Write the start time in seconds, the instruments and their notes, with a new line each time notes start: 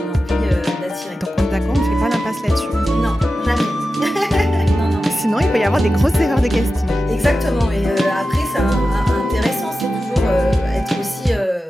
Already playing: grand piano D4 D#4 F4 A4 A#4 D5, nylon-string guitar D#4 F4 A#4 D5
0.14 analog synth bass C2, kick, shaker
0.29 analog synth bass C2, grand piano D4 D#4 F4 A#4, closed hi-hat
0.51 kick, closed hi-hat, shaker
0.64 grand piano F5 A#5, finger snap, snare, closed hi-hat, shaker
0.89 grand piano D5 G5, shaker
1.02 closed hi-hat, shaker
1.24 grand piano A#4 D#5, closed hi-hat, shaker
1.38 analog synth bass B1, string section D3 A3 B3 E4, grand piano D4 E4 A4 C#5, kick, closed hi-hat, shaker
1.61 shaker
1.75 nylon-string guitar D4 E4 A4 C#5, flute B5, kick, closed hi-hat
1.98 shaker
2.11 finger snap, snare, closed hi-hat, shaker
2.36 shaker
2.48 analog synth bass C#2, grand piano C#4 D4 E4 A4, flute D6, kick, closed hi-hat, shaker
2.71 analog synth bass C#2, flute E6, shaker
2.83 analog synth bass A1, nylon-string guitar D4 E4 A4 C#5, closed hi-hat, shaker
2.88 flute C#6
3.07 shaker
3.19 grand piano C#4 D4 E4 B4, flute E6, kick, closed hi-hat
3.25 flute D6
3.45 analog synth bass D2, closed hi-hat, shaker
3.57 finger snap, snare, closed hi-hat, shaker
3.80 shaker
3.94 nylon-string guitar D4 E4 A4 C#5, closed hi-hat, shaker
4.17 closed hi-hat, shaker
4.31 analog synth bass E2, string section G3 F#5, grand piano G3 D4 F#4 A4, flute A5, kick, closed hi-hat, shaker
4.53 shaker
4.67 nylon-string guitar F#3 C#4 F4 G#4, kick, snare, closed hi-hat, shaker
4.83 nylon-string guitar G3 D4 F#4 A4
4.90 closed hi-hat, shaker
5.03 finger snap, snare, closed hi-hat, shaker
5.28 shaker
5.41 analog synth bass F#2, grand piano D4 F#4 G4 A4, kick, closed hi-hat, shaker
5.50 grand piano B4
5.63 analog synth bass F#2, closed hi-hat, shaker
5.75 analog synth bass E2, nylon-string guitar G3 D4 F#4 A4, closed hi-hat, shaker
5.99 kick, shaker
6.14 analog synth bass B1, grand piano D4 F#4 G4 A4, kick, closed hi-hat, shaker
6.37 analog synth bass B1, kick, snare, closed hi-hat, shaker
6.50 nylon-string guitar G3 D4 F#4 A4, finger snap, snare, closed hi-hat, shaker
6.74 analog synth bass C#2, shaker
6.87 analog synth bass G1, grand piano D4 F#4 G4 B4, snare, open hi-hat, shaker
7.10 shaker
7.24 analog synth bass A1, string section C3 A3 G4, grand piano C4 E4 G4 B4, kick, closed hi-hat, shaker
7.47 shaker
7.60 kick, closed hi-hat, shaker
7.84 grand piano B3 E4 G4, shaker
7.91 grand piano C4
7.97 flute C6, finger snap, snare, closed hi-hat, shaker
8.21 shaker
8.33 analog synth bass B1, kick, closed hi-hat
8.56 analog synth bass B1, nylon-string guitar G3 C4 E4 B4, grand piano C4 E4 G4 B4, shaker
8.68 nylon-string guitar G3 C4 E4, shaker
8.72 analog synth bass G1, nylon-string guitar B4, flute B5, closed hi-hat
8.91 shaker
9.06 grand piano B3 E4 G4 B4, kick, closed hi-hat, shaker
9.14 grand piano C4
9.30 analog synth bass C2, closed hi-hat, shaker
9.42 finger snap, snare, closed hi-hat, shaker
9.47 flute G5
9.66 shaker
9.80 nylon-string guitar G3 C4 E4 B4, closed hi-hat
10.02 closed hi-hat, shaker
10.16 analog synth bass A1, grand piano C4 E4 G4 A4, kick, closed hi-hat, shaker
10.20 flute G5
10.25 grand piano B4
10.39 shaker
10.53 kick, closed hi-hat, shaker
10.75 shaker
10.89 finger snap, snare, closed hi-hat, shaker
11.12 shaker
11.25 analog synth bass B1, kick, closed hi-hat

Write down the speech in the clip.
a envie euh, d'attirer. Donc, on est d'accord, on ne fait pas l'impasse là-dessus Non, jamais. non, non. Sinon, il peut y avoir des grosses erreurs de casting. Exactement. Et après, c'est intéressant, c'est toujours être aussi